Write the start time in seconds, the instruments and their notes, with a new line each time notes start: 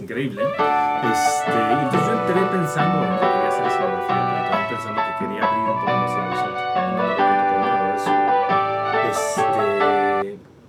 0.38 violin section C#5
0.48 violin section D5
0.56 upright bass D2, cavaquinho D4 A4 D5 F#5, violin section E5
0.64 violin section D5
0.96 violin section F#5
1.03 cavaquinho D4 A4 D5 F#5
1.09 violin section F#5
1.25 cavaquinho A4 D5 F#5
1.41 violin section E5
1.46 upright bass A1, cavaquinho D4 A4 D5 F#5
1.55 violin section D5
1.71 cavaquinho A4 D5 F#5
1.83 violin section C#5
1.91 upright bass B1, cavaquinho F#4 A4 B4 D5
1.97 violin section B4
2.36 cavaquinho F#4 A4 B4 D5
2.78 upright bass F#2, cavaquinho F#4 A4 B4 D5
3.01 violin section D5
3.10 violin section C#5
3.22 upright bass E2, cavaquinho F#4 G4 B4 E5
3.54 violin section D5
3.63 cavaquinho F#4 G4 B4 E5, violin section E5
3.82 violin section C#5
3.86 violin section B4
4.09 upright bass B1, cavaquinho F#4 G4 B4 E5, violin section D5
4.31 violin section E5
4.52 upright bass A1, cavaquinho C#5 E5 A5 B5
4.97 cavaquinho C#5 E5 A5 B5
5.20 upright bass G1
5.42 upright bass A1, cavaquinho C#5 E5 A5 B5
5.65 upright bass B1, violin section C#5
5.73 violin section D5
5.87 upright bass B1, cavaquinho F#4 B4 D5
6.19 violin section F#5
6.31 cavaquinho F#4 B4 C#5 D5
6.53 violin section F#5
6.75 upright bass F#2, cavaquinho F#4 B4 C#5 D5, violin section C#5
6.98 cavaquinho B4 C#5 D5, violin section E5
7.18 upright bass G1, cavaquinho D4 G4 B4 G5
7.23 violin section D5
7.62 cavaquinho D4 G4 B4 G5
8.06 upright bass D2, cavaquinho D4 G4 B4 G5
8.27 cavaquinho G4 B4 G5, violin section B4
8.42 violin section D5
8.49 upright bass A1, cavaquinho G4 A4 D5 E5
8.84 violin section F#5
8.92 cavaquinho G4 A4 D5 E5
8.97 violin section E5
9.15 cavaquinho A4 D5 E5, violin section D5
9.36 upright bass A1, cavaquinho G4 A4 C#5 E5, violin section C#5
9.58 cavaquinho A4 C#5 E5, violin section E5
9.80 cavaquinho D4 A4 D5 F#5, violin section D5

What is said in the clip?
increíble. Este, entonces yo entré pensando en que quería hacer escenografía, pero también pensando que quería abrir un poco más el horizonte. Y no me arrepiento para nada de eso. Este,